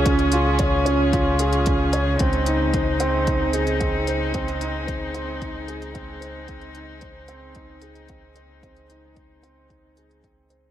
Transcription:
<<
  \new Staff \with { instrumentName = "Grand piano" } { \time 4/4 \key aes \mixolydian \tempo 4 = 112 des'8 f'8 des''8 des'8 f'8 aes'8 des'8 des''8 | c'8 ees'8 c''8 c'8 r8 aes'8 c'8 c''8 | c'8 ees'8 c''8 c'8 ees'8 aes'8 c'8 c''8 | c'8 ees'8 c''8 c'8 ees'8 aes'8 c'8 c''8 |
c'8 ees'8 c''8 c'8 ees'8 aes'8 c'8 c''8 | }
  \new Staff \with { instrumentName = "String quartet" } { \time 4/4 \key aes \mixolydian << { <des' f' aes'>1 | <aes c' ees'>1~ | <aes c' ees'>1~ | <aes c' ees'>1~ |
<aes c' ees'>1 | } \\ { des1~ | des1~ | des1~ | des1~ |
des1 | } >> }
  \new Staff \with { instrumentName = "Analog synth bass" } { \clef bass \time 4/4 \key aes \mixolydian des,1 | des,1~ | des,1~ | des,1~ |
des,1 | }
  \new DrumStaff \with { instrumentName = "Drums" } \drummode { \time 4/4 <hh bd>16 hh16 hh8 <hh bd>8 hh8 <hh bd>8 hh16 hh16 <hh bd>8 hh8 | <hh bd>16 hh16 hh8 <hh bd>8 hh8 <hh bd>8 hh16 hh16 <hh bd>8 hh8 | <hh bd>16 hh16 hh8 <hh bd>8 hh8 <hh bd>8 hh16 hh16 <hh bd>8 hh8 | <hh bd>16 hh16 hh8 <hh bd>8 hh8 <hh bd>8 hh16 hh16 <hh bd>8 hh8 |
<hh bd>16 hh16 hh8 <hh bd>8 hh8 <hh bd>8 hh16 hh16 <hh bd>8 hh8 | }
>>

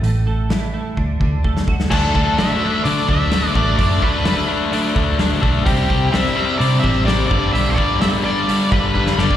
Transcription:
<<
  \new Staff \with { instrumentName = "Lead electric guitar" } { \time 4/4 \key d \major \tempo 4 = 128 r1 | \key d \mixolydian a'4 e''4 d''8 e''4 d''8 | d''8 b'4 r2 r8 | g'4 e''4 d''8 e''8 d''8 d''8 |
e''16. c''32 d''8 e''8 d''4 b'4 d''8 | }
  \new Staff \with { instrumentName = "Clean electric guitar" } { \time 4/4 \key d \major a,8 a8 e8 a8 d8 d8 a8 fis'8 | \key d \mixolydian <d fis a d'>8 <fis a d'>8 <d fis a d'>8 <fis a d'>8 <d fis a d'>4 <d fis a d'>8 <fis a d'>8 | <d fis a d'>8 <fis a d'>8 <d fis a d'>8 <fis a d'>8 <d fis a d'>4 <d fis a d'>8 <fis a d'>8 | <c g c' d'>8 <g c' d'>8 <c g c' d'>8 <g c' d'>8 <c g c' d'>4 <c g c' d'>8 <g, d g b d'>8 |
<g, d g b d'>8 <g b d'>8 <d g b d'>8 <g b d'>8 <g, d g b d'>4 <d g b d'>8 <g b d'>8 | }
  \new Staff \with { instrumentName = "Overdriven electric guitar" } { \clef bass \time 4/4 \key d \major r1 | \key d \mixolydian <d a d'>8 <d a d'>8 <d a d'>8 <d a d'>8 <d a d'>8 <d a d'>8 <d a d'>8 <d a d'>8 | <d a d'>8 <d a d'>8 <d a d'>8 <d a d'>8 <d a d'>8 <d a d'>8 <d a d'>8 <d a d'>8 | <c g c'>8 <c g c'>8 <c g c'>8 <c g c'>8 <c g c'>8 <c g c'>8 <c g c'>8 <g, d g>8 |
<g, d g>8 <g, d g>8 <g, d g>8 <g, d g>8 <g, d g>8 <g, d g>8 <g, d g>8 <g, d g>8 | }
  \new Staff \with { instrumentName = "Picked electric bass" } { \clef bass \time 4/4 \key d \major a,,2 d,8 d,4 d,8 | \key d \mixolydian d,8 d,8 r4 d8 d,4 a,,8 | fis,8 d,2 d,4 b,,8 | c,8 c,8 r4 c8 a,,4 g,,8 |
b,,8 g,,2 g,,4 fis,,8 | }
  \new DrumStaff \with { instrumentName = "Drums" } \drummode { \time 4/4 hho4 <hho sn>4 bd8 bd8 bd16 sn16 bd16 sn16 | <cymc bd>8 bd8 <hho sn>4 hho8 bd8 <hho sn>8 bd8 | <hho bd>8 bd8 <hho sn>4 hho8 bd8 <hho sn>8 bd8 | <hho bd>8 bd8 <hho sn>16 sn8. hho8 bd8 <hho sn>8 bd8 |
hho8 bd8 <hho sn>4 hho8 bd8 bd16 sn16 sn16 bd16 | }
>>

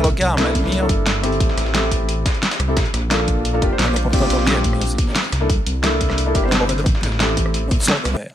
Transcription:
<<
  \new Staff \with { instrumentName = "Felt piano" } { \time 4/4 \key c \mixolydian \tempo 4 = 176 r4 <bes d' e' a'>4~ <bes d' e' a'>16 <bes d' e' a'>4~ <bes d' e' a'>16 <c' e' g' a'>8~ | <c' e' g' a'>4 <c' e' g' a'>2~ <c' e' g' a'>8. <c' e' g' a'>16 | r4 <bes d' f' a'>4~ <bes d' f' a'>16 <bes d' f' a'>16 <bes d' f' g'>16 <bes d' f' c''>4~ <bes d' f' c''>16 | <c' d' f' g'>4 <c' d' f' g'>2~ <c' d' f' g'>8 r16 <bes d' e' a'>16 |
r4 <bes d' e' a'>4~ <bes d' e' a'>16 <bes d' e' a'>16 <bes d' e' g'>16 <bes d' e' c''>4~ <bes d' e' c''>16 | r4 <c' e' g' a'>2~ <c' e' g' a'>8. <c' e'>16 | }
  \new Staff \with { instrumentName = "Detuned saw bass" } { \clef bass \time 4/4 \key c \mixolydian c,8 c,2 g,,4. | a,,8 a,,2 r4 c,8 | bes,,8 bes,,2 f,,8 bes,,4 | bes,,8 bes,,2 r4 c,8 |
c,8 c,2 g,,4. | a,,8 a,,2 r4 c,8 | }
  \new DrumStaff \with { instrumentName = "Drums" } \drummode { \time 4/4 <hh bd>8 hh8 <hh sn>16 <ss sn>16 <hh bd>16 sn16 hh8 <hh bd>8 <hh sn>8 <hh ss>16 hh16 | <hh bd>16 sn16 <hh ss sn>16 sn16 <hh sn>16 sn16 <hh bd>8 hh8 <hh bd sn>16 hh16 <hh sn>16 <hh sn>16 <hh ss>8 | <hh bd sn>16 hh16 <hh ss sn>8 <hh sn>16 <ss sn>16 <hh bd>8 hh8 <hh bd>8 <hh sn>16 <ss sn>16 <hh ss>8 | <cymc hh bd>16 sn16 <hh sn>16 sn16 <hh sn>16 sn16 <hh bd>16 ss16 hh8 <hh bd>16 sn16 <hh sn>16 hh16 <hh ss sn>8 |
<hh bd>8 hh8 <hh sn>16 sn16 <hh bd>16 <ss sn>16 hh8 <hh bd>16 ss16 <hh sn>8 <hh ss>16 hh16 | <hh bd>16 sn16 <hh sn>16 sn16 <hh sn>16 sn16 <hh bd>16 ss16 hh8 <hh bd>16 sn16 <hh sn>16 hh16 <hh ss sn>8 | }
>>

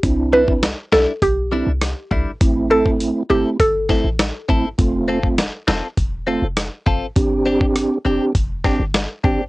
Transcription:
<<
  \new Staff \with { instrumentName = "Synth pluck" } { \time 4/4 \key c \major \tempo 4 = 101 r8 b'16 r8. a'16 r16 g'8. r4 r16 | r8 a'16 r8. g'16 r16 a'8. r4 r16 | r1 | r1 | }
  \new Staff \with { instrumentName = "Clean electric guitar" } { \time 4/4 \key c \major r8 <g d' e'>8 r8 <g d' e'>8 r8 <g d' e'>8 r8 <g d' e'>8 | r8 <c' e' a'>8 r8 <c' e' a'>8 r8 <c' e' a'>8 r8 <c' e' a'>8 | r8 <c' f' a'>8 r8 <c' f' a'>8 r8 <c' f' a'>8 r8 <c' f' a'>8 | r8 <c' d' g'>8 r8 <c' d' g'>8 r8 <c' d' g'>8 r8 <c' d' g'>8 | }
  \new Staff \with { instrumentName = "Tonewheel organ" } { \time 4/4 \key c \major <c' d' e'>8. <c' d' e'>16 r4. <c' d' e'>16 r4 r16 | <a c' e'>4. <a c' e'>8 r8 <a c' e'>16 r8. <a c' e'>16 r16 | <a c' f'>8. <a c' f'>16 r4. <a c' f'>16 r4 r16 | <c' d' g'>4. <c' d' g'>8 r8 <c' d' g'>16 r8. <c' d' g'>16 r16 | }
  \new Staff \with { instrumentName = "808-style bass" } { \clef bass \time 4/4 \key c \major c,4~ c,16 r16 b,,16 r16 b,,8. c,8 r16 c,16 r16 | a,,4~ a,,16 r16 g,,16 r16 g,,8. a,,8 r16 a,,16 r16 | f,,4~ f,,16 r16 e,,16 r16 e,,8. f,,8 r16 f,,16 r16 | g,,4~ g,,16 r16 f,,16 r16 f,,8. g,,8 r16 g,,16 r16 | }
  \new DrumStaff \with { instrumentName = "Drums" } \drummode { \time 4/4 <hh bd>8. bd16 <hh ss sn>8 sn8 <hh bd>4 <hh ss sn>8 bd8 | <hh bd>8. bd16 hh4 <hh bd>8 <bd sn>8 <hh ss sn>8 bd8 | <hh bd>8. bd16 <hh ss sn>8 sn8 <hh bd>4 <hh ss sn>8 bd8 | <hh bd>8. bd16 <hh ss>4 <hh bd>8 <bd sn>8 <hh ss sn>8 bd8 | }
>>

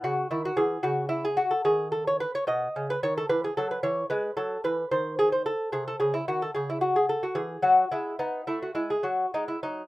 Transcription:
<<
  \new Staff \with { instrumentName = "Lute" } { \time 12/8 \key cis \minor \tempo 4. = 73 fis'8 e'16 fis'16 gis'8 fis'8 e'16 gis'16 fis'16 a'16 gis'8 a'16 cis''16 b'16 cis''16 dis''8. b'16 cis''16 a'16 | b'16 gis'16 a'16 b'16 cis''8 b'8 a'8 b'8 c''8 gis'16 c''16 a'8 gis'16 a'16 gis'16 e'16 ges'16 a'16 | gis'16 e'16 fis'16 gis'16 a'16 fis'16 gis'8 fis'8 e'8 dis'8 e'16 fis'16 e'16 gis'16 fis'8 dis'16 e'16 dis'8 | }
  \new Staff \with { instrumentName = "Lute" } { \clef bass \time 12/8 \key cis \minor cis8 dis8 e8 cis4. dis4. b,8 cis8 dis8 | e8 fis8 e8 gis8 fis8 e8 ees4. c8 cis8 ees8 | cis4. e8 fis8 gis8 b8 a8 gis8 fis8 gis8 fis8 | }
>>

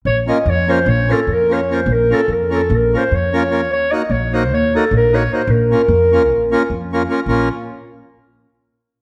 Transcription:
<<
  \new Staff \with { instrumentName = "Clarinet" } { \time 9/8 \key bes \minor \tempo 4. = 100 des''8 ees''8 des''8 c''8 des''8 a'8 bes'8 des''8 c''8 | bes'8 a'8 bes'8 a'8 bes'8 c''8 des''4. | des''8 ees''8 des''8 c''8 des''8 a'8 bes'8 des''8 c''8 | bes'2.~ bes'8 r4 |
r1 r8 | }
  \new Staff \with { instrumentName = "Accordion" } { \time 9/8 \key bes \minor r8 <bes des' f' bes'>8 r8 <bes des' f' bes'>8 r8 <bes des' f' bes'>8 r8 <bes des' f' bes'>8 <bes des' f' bes'>8 | r8 <bes des' f' bes'>8 r8 <bes des' f' bes'>8 r8 <bes des' f' bes'>8 r8 <bes des' f' bes'>8 <bes des' f' bes'>8 | r8 <bes ees' ges' bes'>8 r8 <bes ees' ges' bes'>8 r8 <bes ees' ges' bes'>8 r8 <bes ees' ges' bes'>8 <bes ees' ges' bes'>8 | r8 <bes des' f' bes'>8 r8 <bes des' f' bes'>8 r8 <bes des' f' bes'>8 r8 <bes des' f' bes'>8 <bes des' f' bes'>8 |
<bes des' f' bes'>8 r1 | }
  \new Staff \with { instrumentName = "Upright bass" } { \clef bass \time 9/8 \key bes \minor bes,,4 f,4 bes,,4 f,4. | bes,,4 f,4 bes,,4 f,4. | ees,4 bes,,4 ees,4 bes,,4. | bes,,4 f,4 bes,,4 f,4. |
bes,,8 r1 | }
>>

